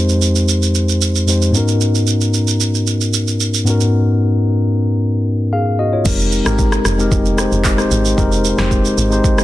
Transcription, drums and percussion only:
0.09 shaker soft
0.22 shaker medium
0.36 shaker medium
0.49 shaker medium
0.63 shaker soft
0.75 shaker medium
0.89 shaker soft
1.02 shaker medium
1.15 shaker medium
1.28 shaker medium
1.42 shaker medium
1.55 shaker medium
1.68 shaker medium
1.81 shaker medium
1.95 shaker soft
2.07 shaker medium
2.21 shaker medium
2.34 shaker medium
2.48 shaker medium
2.60 shaker medium
2.74 shaker soft
2.87 shaker medium
3.01 shaker soft
3.14 shaker loud
3.28 shaker soft
3.40 shaker medium
3.54 shaker medium
3.67 shaker medium
3.80 shaker medium
6.06 kick loud
6.06 crash medium
6.06 shaker medium
6.20 shaker soft
6.32 shaker medium
6.46 cross-stick loud
6.46 shaker medium
6.59 kick medium
6.59 shaker medium
6.72 cross-stick loud
6.72 shaker medium
6.85 cross-stick loud
6.85 shaker medium
6.99 shaker soft
7.12 kick loud
7.12 shaker medium
7.26 shaker soft
7.38 cross-stick loud
7.38 shaker loud
7.52 shaker medium
7.65 kick medium
7.65 clap medium
7.65 shaker medium
7.78 cross-stick medium
7.78 shaker medium
7.91 shaker medium
8.05 shaker medium
8.18 kick loud
8.18 shaker medium
8.32 shaker soft
8.45 shaker medium
8.58 cross-stick loud
8.58 snare medium
8.58 shaker medium
8.71 kick loud
8.71 shaker medium
8.85 shaker medium
8.98 shaker medium
9.12 shaker soft
9.24 kick loud
9.24 shaker medium
9.38 cross-stick medium
9.38 shaker medium

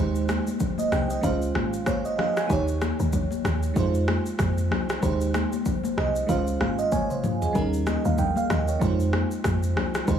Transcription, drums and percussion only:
0.15 shaker medium
0.29 cross-stick loud
0.29 high conga medium
0.29 shaker soft
0.47 high conga medium
0.47 shaker medium
0.60 kick medium
0.60 low conga medium
0.60 shaker medium
0.78 high conga medium
0.78 shaker medium
0.92 cross-stick medium
0.92 high conga medium
0.92 low conga medium
0.92 shaker soft
1.10 shaker medium
1.23 kick loud
1.23 shaker medium
1.42 shaker soft
1.55 cross-stick medium
1.55 high conga medium
1.73 shaker medium
1.86 kick loud
1.86 cross-stick medium
1.86 high conga medium
1.86 shaker medium
2.05 shaker soft
2.18 cross-stick medium
2.18 high conga medium
2.18 low conga medium
2.37 cross-stick medium
2.37 shaker soft
2.50 kick loud
2.50 shaker medium
2.68 shaker soft
2.82 cross-stick loud
2.82 high conga medium
2.82 shaker medium
3.00 high conga medium
3.00 shaker medium
3.13 kick medium
3.13 low conga medium
3.13 shaker medium
3.31 high conga medium
3.31 shaker medium
3.44 cross-stick loud
3.44 high conga medium
3.44 low conga medium
3.44 shaker soft
3.63 shaker medium
3.76 kick loud
3.76 shaker medium
3.95 shaker medium
4.08 cross-stick loud
4.08 high conga medium
4.26 shaker medium
4.39 kick loud
4.39 cross-stick medium
4.39 high conga medium
4.39 shaker medium
4.58 shaker medium
4.71 cross-stick medium
4.71 high conga medium
4.71 low conga medium
4.89 cross-stick loud
4.89 shaker soft
5.03 kick loud
5.03 shaker medium
5.21 shaker medium
5.34 cross-stick loud
5.34 high conga medium
5.34 shaker medium
5.53 high conga medium
5.53 shaker medium
5.66 kick medium
5.66 low conga medium
5.66 shaker medium
5.83 high conga medium
5.83 shaker medium
5.97 cross-stick loud
5.97 high conga medium
5.97 low conga medium
6.16 shaker medium
6.29 kick loud
6.29 shaker medium
6.47 shaker soft
6.61 cross-stick medium
6.61 high conga medium
6.79 shaker medium
6.92 kick loud
6.92 high tom medium
6.92 high conga medium
6.92 shaker medium
7.10 mid tom medium
7.10 shaker soft
7.24 mid tom medium
7.24 high conga medium
7.24 low conga medium
7.24 shaker medium
7.42 floor tom medium
7.42 shaker soft
7.55 kick loud
7.55 shaker medium
7.73 shaker soft
7.87 cross-stick loud
7.87 high conga medium
7.87 shaker medium
8.05 high conga medium
8.05 shaker medium
8.18 kick medium
8.18 low conga medium
8.18 shaker medium
8.36 high conga medium
8.36 shaker medium
8.50 cross-stick loud
8.50 high conga medium
8.50 low conga medium
8.50 shaker soft
8.68 shaker medium
8.81 kick loud
8.81 shaker medium
9.00 shaker soft
9.13 cross-stick medium
9.13 high conga medium
9.31 shaker medium
9.44 kick loud
9.44 cross-stick medium
9.44 high conga medium
9.44 shaker medium
9.63 shaker medium
9.76 cross-stick medium
9.76 high conga medium
9.76 low conga medium
9.95 cross-stick medium
9.95 shaker soft
10.08 kick loud
10.08 shaker medium

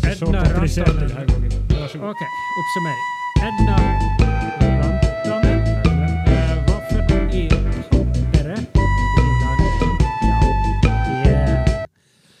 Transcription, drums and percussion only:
0.03 kick loud
0.03 closed hi-hat medium
0.26 closed hi-hat soft
0.45 kick loud
0.45 closed hi-hat medium
0.68 closed hi-hat soft
0.86 kick loud
0.86 cross-stick loud
0.86 closed hi-hat medium
1.08 closed hi-hat soft
1.28 kick medium
1.28 closed hi-hat medium
1.51 closed hi-hat medium
1.70 kick loud
1.70 crash medium
3.36 kick loud
3.36 closed hi-hat medium
3.58 closed hi-hat medium
3.78 kick loud
3.78 closed hi-hat medium
4.00 closed hi-hat soft
4.19 kick loud
4.19 cross-stick loud
4.19 closed hi-hat medium
4.41 closed hi-hat soft
4.61 kick medium
4.61 closed hi-hat medium
4.83 closed hi-hat medium
5.02 kick loud
5.02 closed hi-hat loud
5.24 closed hi-hat medium
5.43 kick medium
5.43 closed hi-hat medium
5.66 closed hi-hat medium
5.85 kick loud
5.85 cross-stick loud
5.85 closed hi-hat medium
6.08 closed hi-hat soft
6.27 kick medium
6.27 open hi-hat medium
6.48 closed hi-hat medium
6.68 kick loud
6.68 closed hi-hat loud
6.89 closed hi-hat medium
7.09 kick loud
7.09 closed hi-hat medium
7.32 closed hi-hat soft
7.50 kick loud
7.50 cross-stick loud
7.50 closed hi-hat medium
7.72 closed hi-hat soft
7.92 kick medium
7.92 closed hi-hat medium
8.14 closed hi-hat medium
8.34 kick loud
8.34 closed hi-hat loud
8.56 closed hi-hat medium
8.75 kick medium
8.75 closed hi-hat medium
8.98 closed hi-hat medium
9.17 kick loud
9.17 cross-stick loud
9.17 closed hi-hat medium
9.40 closed hi-hat soft
9.59 kick medium
9.59 open hi-hat medium
9.80 cross-stick medium
9.80 closed hi-hat medium
10.00 kick loud
10.00 closed hi-hat medium
10.22 closed hi-hat medium
10.42 kick loud
10.42 closed hi-hat medium
10.64 closed hi-hat soft
10.83 kick loud
10.83 cross-stick loud
10.83 closed hi-hat medium
11.04 closed hi-hat soft
11.25 kick loud
11.25 closed hi-hat medium
11.47 closed hi-hat medium
11.67 kick loud
11.67 closed hi-hat loud

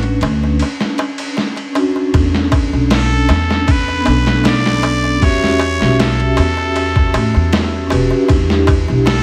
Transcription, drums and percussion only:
0.03 ride soft
0.21 ride medium
0.21 darbuka tek medium
0.44 darbuka tek soft
0.59 ride medium
0.59 darbuka tek medium
0.81 snare soft
0.81 darbuka tek soft
0.98 ride medium
0.98 darbuka tek medium
1.18 ride medium
1.18 darbuka tek soft
1.37 snare soft
1.37 darbuka tek soft
1.56 ride medium
1.56 darbuka tek soft
1.75 ride medium
1.75 darbuka tek medium
1.96 darbuka tek soft
2.14 kick loud
2.14 ride medium
2.14 darbuka tek medium
2.35 snare medium
2.52 kick loud
2.52 ride medium
2.52 darbuka tek medium
2.73 darbuka tek soft
2.90 snare loud
2.90 open hi-hat medium
2.90 darbuka tek medium
3.29 snare soft
3.29 ride medium
3.29 darbuka tek medium
3.50 snare soft
3.50 darbuka tek soft
3.68 kick loud
3.68 ride medium
3.68 darbuka tek medium
3.88 darbuka tek soft
4.06 ride medium
4.06 darbuka tek medium
4.27 snare medium
4.27 darbuka tek soft
4.44 snare loud
4.44 ride medium
4.44 darbuka tek medium
4.66 snare medium
4.83 ride medium
4.83 darbuka tek medium
5.04 darbuka tek soft
5.22 kick loud
5.22 ride medium
5.22 darbuka tek soft
5.44 snare soft
5.59 ride medium
5.59 darbuka tek medium
5.80 snare medium
5.80 darbuka tek soft
5.99 snare loud
5.99 ride medium
5.99 darbuka tek medium
6.20 ride soft
6.37 ride medium
6.37 darbuka tek loud
6.57 darbuka tek soft
6.76 ride medium
6.76 darbuka tek medium
6.96 kick loud
6.96 darbuka tek soft
7.14 ride medium
7.14 darbuka tek loud
7.34 darbuka tek soft
7.53 snare loud
7.53 ride medium
7.53 darbuka tek medium
7.90 ride medium
7.90 darbuka tek medium
8.11 darbuka tek soft
8.28 kick loud
8.28 ride medium
8.28 darbuka tek medium
8.50 snare medium
8.67 kick loud
8.67 ride medium
8.67 darbuka tek medium
8.88 darbuka tek soft
9.06 snare loud
9.06 open hi-hat medium
9.06 darbuka tek medium

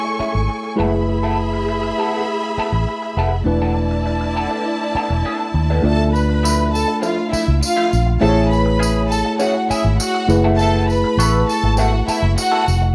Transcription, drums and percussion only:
6.16 tambourine soft
6.45 tambourine medium
6.75 tambourine medium
7.03 tambourine soft
7.33 tambourine soft
7.63 tambourine medium
7.93 tambourine soft
8.53 tambourine soft
8.83 tambourine medium
9.12 tambourine soft
9.40 tambourine soft
9.71 tambourine soft
10.00 tambourine medium
10.29 tambourine soft
10.59 tambourine soft
10.90 tambourine soft
11.20 tambourine medium
11.49 tambourine soft
11.77 tambourine soft
12.08 tambourine soft
12.38 tambourine medium
12.68 tambourine soft

